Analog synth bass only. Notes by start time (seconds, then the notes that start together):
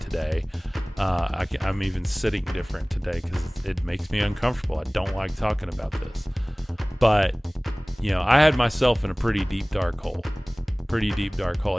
0.11 F1
0.21 F1
0.43 F1
0.54 F2
0.65 F1
0.86 F1
0.97 F1
1.08 F1
1.29 C2
1.40 C2
1.51 C2
1.73 F1
1.83 F1
1.94 F1
2.16 G1
2.26 G1
2.37 G1
2.59 G#1
2.70 G#1
2.80 G#1
3.02 F1
3.13 F1
3.24 F2
3.45 F1
3.56 F1
3.67 F1
3.88 F1
3.99 F2
4.10 F1
4.31 F1
4.42 F1
4.53 F1
4.75 C2
4.85 C2
4.96 C2
5.18 F1
5.29 F1
5.39 F1
5.61 G1
5.72 G1
5.83 G1
6.04 F1
6.15 F1
6.26 F1
6.47 F1
6.58 F1
6.69 F2
6.91 F1
7.01 F1
7.12 F1
7.34 F1
7.44 F2
7.55 F1
7.77 F1
7.88 F1
7.98 F1
8.20 C2
8.31 C2
8.42 C2
8.63 F1
8.74 F1
8.85 F1
9.06 G1
9.17 G1
9.28 G1
9.50 G#1
9.60 G#1
9.71 G#1
9.93 F1
10.03 F1
10.14 F2
10.36 F1
10.47 F1
10.57 F1
10.79 F1
10.90 F2
11.01 F1
11.22 F1
11.33 F1
11.44 F1
11.65 C2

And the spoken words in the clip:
today. Uh, I, am even sitting different today because it makes me uncomfortable. I don't like talking about this, but you know, I had myself in a pretty deep dark hole, pretty deep dark hole,